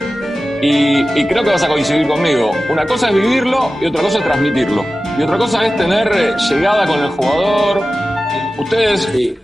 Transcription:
0.00 G1 D3 F3 A#3 D4 G4 A#4
0.21 A#3 D4 G4 D5
0.35 A1 E3 G3 C#4 E4 A4 C#5
0.58 D5
0.70 E3 G3 C#4 E4 A4 E5
0.93 C#4 E4 A4 F5
1.08 E3 G3 C#4 E4 A4 E5
1.31 C#4 E4 A4 C#5
1.43 D2 D3 F3 C4 D4 A4 C5
1.67 D5
1.80 D3 F3 C4 D4 A4 E5
2.03 C4 D4 A4 C#5
2.15 D3 F3 C4 D4 A4 D5
2.38 C4 D4 A4 C#5
2.52 A1 D3 F3 C4 D4 A4 C5
2.74 A#4
2.88 D3 F3 C4 D4 A4
3.10 C4 D4 G4 A4
3.23 D3 F3 C4 D4 F4 A4
3.47 C4 D4 A4
3.60 D2 D3 F3 C4 D4 A4
3.96 D3 F3 C4 D4 A4 D5
4.19 C4 D4 A4 C5
4.33 D3 F3 C4 D4 A4
4.54 C4 D4 A4 E5
4.68 A1 D3 F3 C4 D4 A4
4.93 F5
5.04 A#1 D3 F3 C4 D4 A4
5.28 C4 D4 A4
5.40 A1 D3 F3 C4 D4 A4
5.63 C4 D4 A4 E5
5.75 G1 D3 F3 A#3 D4 G4 D5
6.12 D3 F3 A#3 D4 G4 F5
6.36 A#3 D4 G4
6.49 D3 F3 A#3 D4 G4 G5
6.72 A#3 D4 G4
6.84 D2 D3 F3 C4 D4 A4
7.21 D3 F3 C4 D4 A4 E5
7.43 C4 D4 A4 D5
7.58 D3 F3 C4 D4 A4
7.79 C4 D4 A4 F5
7.93 A1 D3 F3 C4 D4 A4
8.16 A5
8.30 D3 F3 C4 D4 A4
8.52 C4 D4 A4
8.65 D3 F3 C4 D4 A4
8.87 C4 D4 A4
9.01 A1 E3 G3 C#4 E4 A4

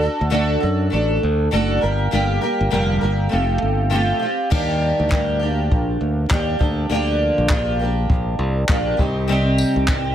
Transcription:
0.01 D4 F#4 A4
0.21 D2
0.30 D3 A3 D4 F#4 A4
0.60 F#2 D4 F#4 A4
0.90 A1 A3 D4 F#4 A4
1.23 D2
1.51 F#1 D3 A3 D4 F#4 A4
1.81 G1 G3 A#3 G4 A#4
2.11 G1 G2 D3 G3 A#3 G4 A#4
2.41 G3 A#3 G4 A#4
2.61 G1
2.70 F1 G2 D3 G3 A#3 G4 A#4
3.01 G1 G3 A#3 G4 A#4
3.29 F1 A3 C4 F4 G4
3.62 G1
3.90 F3 A3 C4 F4 G4
4.19 C4 F4 G4
4.50 D#2 D#3 G3 A#3 D4 G4, kick, crash
5.00 D2
5.09 G3 A#3 D4 G4, kick, clap
5.39 A#3 D4 G4
5.71 A#1, kick
6.01 D2
6.29 D#2 G3 A#3 D4 G4, kick, clap
6.59 D2 A#3 D4 G4, kick
6.90 D2 D3 F3 A#3 D4 G4
7.38 A#1
7.49 F3 A#3 D4 G4, kick, clap
7.79 A#3 D4 G4
8.10 A#1, kick
8.39 C2
8.68 A#1 F3 A#3 D4 G4, kick, clap
8.97 C2 C4 D#4 G4, kick
9.28 C3 G3 C4 D#4 G4
9.58 tambourine
9.76 C2
9.87 G3 D#4 G4, kick, clap

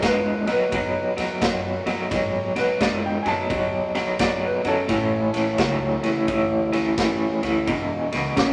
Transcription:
0.00 D#2 B2 G#3 A#4, kick, snare, ride
0.05 B4
0.46 D#2 B2 F#3 A#4, snare, ride
0.51 B4
0.72 E2 B2 F#3, kick, ride
1.17 E2 B2 F#3, snare, ride
1.41 F#2 B2 F#3, kick, snare, ride
1.86 F#2 B2 F#3, snare, ride
2.11 G#2 B2 F#3, kick, snare, ride
2.56 G#2 B2 F#3 B4, snare, ride
2.81 F#2 B2 G#3 D5, kick, snare, ride
3.06 G5
3.23 F#2 B2 F#3 G#5, snare, ride
3.28 A5
3.50 D#2 B2 F#3, kick, ride
3.95 B2 F#3, snare, ride
4.19 F#2 B2 F#3 D5, kick, snare, ride
4.45 B4
4.64 F#2 B2 F#3 C#4 A4, snare, ride
4.88 A1 A2 E3, kick, snare, ride
5.34 A1 A2 E3, snare, ride
5.58 C#2 A2 F#3, kick, snare, ride
6.03 C#2 A2 E3, snare, ride
6.28 D2 A2 E3, kick, ride
6.72 D2 A2 E3, snare, ride
6.98 E2 A2 E3, kick, snare, ride
7.42 D2 A2 E3, snare, ride
7.67 E1 E2 B2, kick, ride
8.12 C#2 E2 B2, snare, ride
8.36 B1 E2 C#3 D6, kick, snare, ride

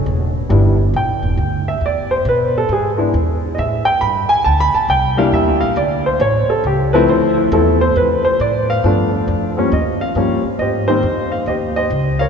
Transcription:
0.06 E1
0.49 G1 G3 B3 D4 E4
0.94 B1 G5
1.08 G1
1.22 E1
1.37 D2
1.68 E5
1.81 E2
1.86 D5
2.11 C5
2.25 B2 B4
2.58 A4
2.69 G#2 G#4
2.97 G#3 B3 D4 E4
3.14 E2
3.55 A2 D#5
3.59 E5
3.85 G5, muted upright bass stroke
4.01 G2 B5
4.29 G#5, muted upright bass stroke
4.44 D2 A5
4.60 B5
4.74 A5, muted upright bass stroke
4.88 C2 G5
5.17 G3 A#3 D4 E4 F5
5.32 E2 E5
5.47 D2
5.61 A#1 F5
5.76 D2 D5
6.06 C5
6.20 A1 C#5
6.48 A4, muted upright bass stroke
6.64 C#2 G4
6.93 F3 A3 C4 E4 B4
7.08 D2 C5
7.38 E4
7.52 E2 F3 A3 C4 E4 A4
7.81 C5
7.96 F2 B4
8.25 C5, muted upright bass stroke
8.40 A2 D5
8.70 F5
8.84 G2 F3 A3 B3 D4
9.28 F2
9.57 F3 G3 A#3 C#4
9.72 D#2 D#5
10.01 F5
10.15 G2 F3 G3 A#3 C#4
10.44 muted upright bass stroke
10.59 G#2 G4 C5 D#5
10.87 D#3 G3 A#3 C4 D#4 G4 C5
11.03 F2
11.32 F5
11.46 D#2 G4 C5 D#5
11.76 G4 C5 D#5
11.90 C#2
12.19 A#4 C#5 F5

